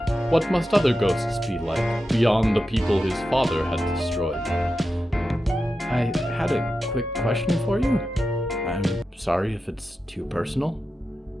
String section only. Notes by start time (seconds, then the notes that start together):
0.08 C#4 G#4 A#4
0.58 C#4 G#4 A#4
1.59 C#4 G#4 A#4
2.76 D#4 F4 A4
3.27 D#4 F4 A4
4.29 D#4 F4 C5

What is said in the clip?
What must other ghosts be like, beyond the people his father had destroyed? I had a quick question for you. I'm sorry if it's too personal,